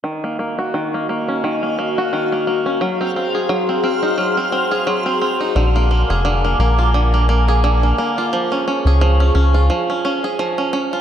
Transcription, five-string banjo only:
X:1
M:4/4
L:1/16
Q:"Swing 16ths" 1/4=87
K:Ebdor
V:1 name="Five-string banjo"
E, B, B, G E, B, B, D E, B, B, G E, B, B, D | G, C C A G, C C E G, C C A G, C C E | =D, B, B, A D, B, B, F D, B, B, A D, B, B, F | F, D D A F, D D F F, D D A F, D D F |]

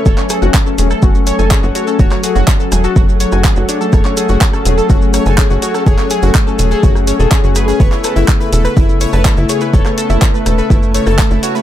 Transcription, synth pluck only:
X:1
M:4/4
L:1/16
Q:1/4=124
K:F#m
V:1 name="Synth pluck"
[cc'] [cc'] [Gg] [Ff] z [Aa] [Gg] [Aa] [Ff] z [cc'] [gg'] [Gg] [Ff] [cc'] [Aa] | [cc'] [cc'] [Gg] [Ff] z [Aa] [Gg] [Aa] [Ff] z [cc'] [gg'] [Gg] [Ff] [cc'] [Aa] | [cc'] [cc'] [Gg] [Ff] z [Aa] [Gg] [Aa] [Ff] z [cc'] [gg'] [Gg] [Ff] [cc'] [Aa] | [cc'] [cc'] [Gg] [Ff] z [Aa] [Gg] [Aa] [Ff] z [cc'] [Gg] [Gg] [Ff] [Gg] [Gg] |
[cc'] [cc'] [Aa] [Ee] z [Bb] [Aa] [Bb] [Ee] z [cc'] [aa'] [Aa] [Ee] [cc'] [Bb] | [cc'] [cc'] [Aa] [Ee] z [Bb] [Aa] [Bb] [Ee] z [cc'] [aa'] [Aa] [Ee] [cc'] [Bb] |]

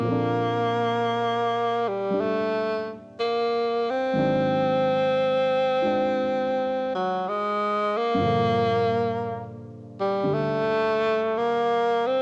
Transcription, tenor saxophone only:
X:1
M:4/4
L:1/16
Q:"Swing" 1/4=59
K:Bb
V:1 name="Tenor saxophone"
B,6 G,2 A,3 z B,2 C2- | C8- C2 _G,2 _A,2 B,2- | B,4- B, z G,2 A,4 B,2 C2 |]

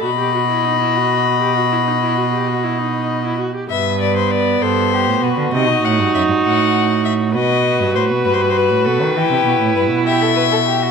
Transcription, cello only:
X:1
M:12/8
L:1/16
Q:3/8=66
K:Em
V:1 name="Cello" clef=bass
B,,16- B,,6 z2 | G,,6 G,,3 A,, B,, D, ^B,, =B,, A,, G,, F,, G,, A,,6 | B,,3 G,, A,, B,, G,,3 A,, B,, ^D, E, C, B,, A,, G,, B,,6- B,, |]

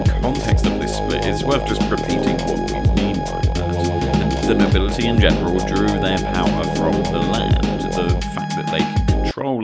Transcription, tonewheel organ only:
X:1
M:4/4
L:1/16
Q:"Swing 16ths" 1/4=103
K:Fm
V:1 name="Tonewheel organ"
z4 [A,CEG] z8 z [A,CEG]2 | z4 [A,CEG] z8 z [A,CEG]2 | z4 [A,CEG] z8 z [A,CEG]2 | z4 [A,CEG] z8 z [A,CEG]2 |]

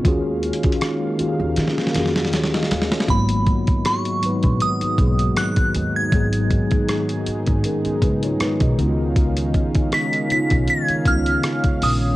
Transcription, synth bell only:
X:1
M:4/4
L:1/16
Q:"Swing 16ths" 1/4=79
K:G#dor
V:1 name="Synth bell"
z16 | b4 c'4 d'4 f'3 g'- | g'6- g' z8 z | z4 b'2 b'2 g'2 e'4 d'2 |]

